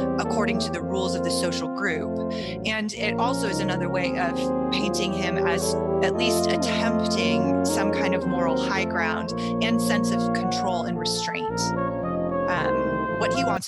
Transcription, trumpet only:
0.00 0.24 G4 soft
0.24 0.36 A4 soft
0.52 0.78 G4 soft
0.79 2.65 F4 soft
2.97 4.00 A#4 soft
4.03 5.10 G#4 soft
5.08 5.62 G4 medium
5.61 6.13 E4 soft
6.13 6.39 A4 medium
6.39 7.70 F4 medium
7.69 8.20 A#4 soft
8.21 8.46 C5 medium
8.47 8.73 A#4 soft
8.74 9.01 A4 soft
8.99 9.29 C5 soft
9.27 10.77 C#5 soft
10.94 11.51 A4 medium
11.50 11.76 A#4 medium
11.77 11.89 C#5 medium
12.04 12.16 D#5 medium
12.31 12.58 C#5 medium
12.56 13.36 C5 medium
13.35 13.57 F5 medium

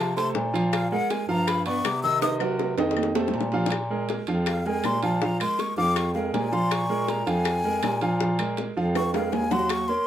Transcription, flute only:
0.00 0.16 A5 medium
0.16 0.28 C6 loud
0.73 0.90 F5 medium
0.91 1.12 F#5 medium
1.11 1.29 G#5 medium
1.29 1.49 A#5 medium
1.48 1.65 B5 medium
1.66 1.88 C#6 medium
1.86 2.02 D6 medium
2.03 2.21 E6 loud
2.22 2.33 D#6 medium
4.48 4.67 F5 medium
4.66 4.87 G#5 medium
4.85 5.03 C6 medium
5.04 5.24 A5 medium
5.23 5.40 A#5 medium
5.41 5.61 C6 medium
5.60 5.77 C#6 medium
5.77 5.98 D6 loud
5.96 6.14 C#6 loud
6.14 6.37 F5 medium
6.36 6.54 G#5 medium
6.53 6.74 C6 medium
6.72 7.11 C#6 medium
7.10 7.30 A#5 medium
7.29 8.22 G#5 loud
8.96 9.13 C#6 medium
9.14 9.34 F5 medium
9.33 9.54 G#5 medium
9.52 9.72 C6 medium
9.70 9.90 C#6 loud
9.88 10.07 C6 loud

